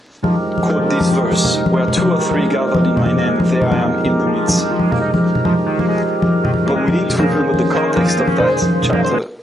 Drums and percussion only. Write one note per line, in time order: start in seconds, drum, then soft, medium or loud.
0.24 high conga medium
0.58 high conga medium
1.01 high conga medium
1.32 high conga medium
1.45 low conga medium
1.66 high conga medium
1.88 low conga medium
1.97 high conga medium
2.31 high conga medium
2.75 high conga medium
2.97 low conga medium
3.06 high conga medium
3.40 high conga medium
3.61 low conga medium
3.71 high conga medium
4.05 high conga medium
4.49 high conga medium
4.80 high conga medium
4.92 low conga medium
5.14 high conga medium
5.35 low conga medium
5.45 high conga medium
5.79 high conga medium
6.22 high conga medium
6.45 low conga medium
6.54 high conga medium
6.88 high conga medium
7.09 low conga medium
7.18 high conga medium
7.54 high conga medium
7.97 high conga medium
8.28 high conga medium
8.40 low conga medium
8.62 high conga medium
8.83 low conga medium
8.93 high conga medium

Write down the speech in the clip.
quote this verse where two or three gathered in my name, there I am in the midst. But we need to remember the context of that chapter